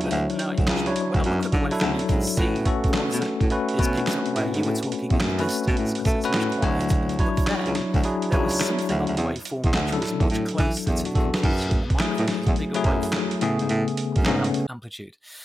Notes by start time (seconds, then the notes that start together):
Already playing: F#3 D4 E4 C5 C#5 E5
0.01 C#2, closed hi-hat
0.11 D2, closed hi-hat
0.30 closed hi-hat
0.39 closed hi-hat
0.58 D2, kick, closed hi-hat
0.67 C#2, snare, clap, closed hi-hat
0.86 F#3 D4 E4 C#5, closed hi-hat
0.96 closed hi-hat
1.14 D2, kick, closed hi-hat
1.24 F#2, closed hi-hat
1.43 closed hi-hat
1.52 D3, kick, closed hi-hat
1.71 F#3 D4 E4 A4, closed hi-hat
1.81 D2, snare, clap, closed hi-hat
1.99 closed hi-hat
2.09 G#2, kick, closed hi-hat
2.27 closed hi-hat
2.37 A2 A3 C#4 F#4 B4, kick, closed hi-hat
2.56 closed hi-hat
2.65 A3 C#4 F#4 A4, kick, closed hi-hat
2.84 kick, closed hi-hat
2.94 snare, clap, closed hi-hat
3.12 B2, closed hi-hat
3.22 snare, closed hi-hat
3.41 A2, kick, closed hi-hat
3.50 A3 C#4 F#4 B4, closed hi-hat
3.69 closed hi-hat
3.78 B2 A3 C4 F#4 B4, kick, closed hi-hat
3.85 C#4
3.97 closed hi-hat
4.07 snare, clap, closed hi-hat
4.26 closed hi-hat
4.35 A2, closed hi-hat
4.54 G#2, closed hi-hat
4.63 A2, closed hi-hat
4.83 closed hi-hat
4.92 closed hi-hat
5.10 E2, kick, closed hi-hat
5.20 F#2, snare, clap, closed hi-hat
5.39 A3 C#4 F#4 B4, closed hi-hat
5.49 closed hi-hat
5.67 B2, kick, closed hi-hat
5.77 A2, closed hi-hat
5.95 closed hi-hat
6.05 A3, kick, closed hi-hat
6.24 A3 C#4 F#4 B4, closed hi-hat
6.34 A2, snare, clap, closed hi-hat
6.52 closed hi-hat
6.62 D2 F#3 D4 E4 C#5, kick, closed hi-hat
6.81 closed hi-hat
6.90 kick, closed hi-hat
7.09 closed hi-hat
7.19 F#3 D4 E4 C#5, kick, closed hi-hat
7.37 kick, closed hi-hat
7.47 snare, clap, closed hi-hat
7.66 C#2, closed hi-hat
7.75 snare, closed hi-hat
7.94 D2, kick, closed hi-hat
8.04 F#3 D4 E4 G#4, closed hi-hat
8.22 closed hi-hat
8.32 C#2 F#3 D4 E4 C#5, kick, closed hi-hat
8.51 closed hi-hat
8.61 snare, clap, closed hi-hat
8.79 closed hi-hat
8.89 D2, closed hi-hat
9.07 D2, closed hi-hat
9.17 E2, closed hi-hat
9.36 closed hi-hat
9.45 closed hi-hat
9.64 E2, kick, closed hi-hat
9.74 D2, snare, clap, closed hi-hat
9.92 F#3 D4 E4 A4, closed hi-hat
10.02 snare, closed hi-hat
10.20 E2, kick, closed hi-hat
10.30 A2, closed hi-hat
10.49 closed hi-hat
10.58 E3, kick, closed hi-hat
10.77 closed hi-hat
10.87 E2, kick, closed hi-hat
11.05 D4 F#4, closed hi-hat
11.15 E2 F#4 A4, kick, closed hi-hat
11.34 G#4 B4, snare, closed hi-hat
11.43 F#2, kick, closed hi-hat, crash
11.62 closed hi-hat
11.71 kick, closed hi-hat
11.90 kick, closed hi-hat
12.00 F#3 A3 E4 G#4, snare, clap, closed hi-hat
12.18 A2, closed hi-hat
12.28 snare, closed hi-hat
12.46 E2, kick, closed hi-hat
12.56 closed hi-hat
12.74 F#3 A3 E4 G#4, closed hi-hat
12.84 F#2, kick, closed hi-hat
13.03 closed hi-hat
13.13 snare, clap, closed hi-hat
13.31 closed hi-hat
13.41 A2 C#3 A3 B3 G#4, closed hi-hat
13.59 G#2, closed hi-hat
13.69 A2, closed hi-hat
13.88 closed hi-hat
13.97 closed hi-hat
14.16 F#2, kick, closed hi-hat
14.25 G#2 C#3 A3 B3 C#4, snare, clap, closed hi-hat
14.44 closed hi-hat
14.54 closed hi-hat